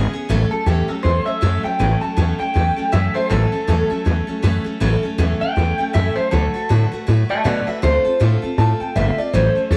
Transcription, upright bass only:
0.29 0.44 A1 medium
0.66 0.82 E2 medium
0.89 muted upright bass stroke medium
1.04 1.20 E2 medium
1.27 muted upright bass stroke medium
1.42 1.57 F#2 medium
1.65 muted upright bass stroke medium
1.80 1.95 A1 medium
2.03 muted upright bass stroke medium
2.17 2.32 E2 medium
2.40 muted upright bass stroke medium
2.56 2.71 E2 medium
2.78 muted upright bass stroke medium
2.93 3.08 F#2 medium
3.15 muted upright bass stroke medium
3.30 3.46 A1 loud
3.53 muted upright bass stroke medium
3.68 3.83 E2 medium
3.90 muted upright bass stroke medium
4.06 4.21 E2 loud
4.29 muted upright bass stroke medium
4.43 4.59 F#2 medium
4.66 muted upright bass stroke medium
4.81 4.96 A1 loud
5.03 muted upright bass stroke medium
5.18 5.34 E2 medium
5.41 muted upright bass stroke medium
5.57 5.72 E2 medium
5.80 muted upright bass stroke medium
5.95 6.10 F#2 medium
6.17 muted upright bass stroke medium
6.33 6.48 D2 loud
6.55 muted upright bass stroke medium
6.70 6.85 A2 medium
6.93 muted upright bass stroke medium
7.08 7.23 A2 medium
7.30 muted upright bass stroke medium
7.45 7.60 B2 medium
7.68 muted upright bass stroke medium
7.83 7.98 D2 medium
8.05 muted upright bass stroke medium
8.21 8.36 A2 medium
8.43 muted upright bass stroke medium
8.58 8.73 A2 loud
8.81 muted upright bass stroke medium
8.95 9.11 G1 medium
9.18 muted upright bass stroke medium
9.33 9.49 A1 medium
9.56 muted upright bass stroke medium
9.71 9.77 E2 medium

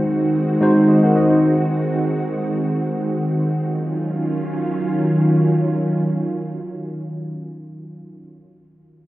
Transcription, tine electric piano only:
0.00 0.61 G#3 medium
0.00 0.61 D#4 medium
0.00 0.62 F#4 medium
0.00 0.63 C5 loud
0.61 1.26 G#3 medium
0.61 0.88 D#4 medium
0.61 0.88 F#4 medium
0.61 0.89 C5 loud
0.89 1.03 F#4 medium
0.89 1.02 D#5 medium
1.03 1.15 A#4 medium
1.03 1.14 F#5 medium
1.16 1.29 F#4 medium
1.16 1.29 D#5 medium
1.30 1.56 D#4 medium
1.30 1.55 C5 medium

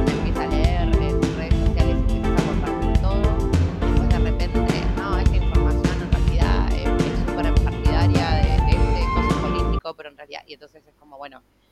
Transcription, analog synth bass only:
0.22 0.33 F1 medium
0.51 0.62 G1 medium
0.64 0.88 F1 loud
0.94 1.17 A1 medium
1.51 1.75 E1 medium
1.80 2.16 F1 medium
2.24 2.35 F1 medium
2.53 2.64 E1 medium
2.82 2.93 F1 medium
2.95 3.19 G1 loud
3.24 3.48 F1 medium
3.53 3.65 F2 loud
3.82 3.94 G1 medium
3.97 4.08 F#1 medium
4.11 4.47 G1 loud
4.55 4.66 A1 medium
4.84 4.95 G1 medium
5.12 5.23 A1 medium
5.26 5.50 G1 loud
5.55 5.79 A#1 medium
6.13 6.36 F#1 medium
6.42 6.78 G1 loud
6.85 6.96 G1 medium
7.14 7.25 F1 medium
7.43 7.54 G1 medium
7.57 7.69 A1 loud
7.86 7.98 G1 medium
8.01 8.12 G2 medium
8.30 8.41 A1 loud
8.43 8.56 G1 medium
8.58 8.70 F#1 medium
8.72 9.08 G1 loud
9.16 9.27 A#1 medium
9.59 9.79 A1 medium

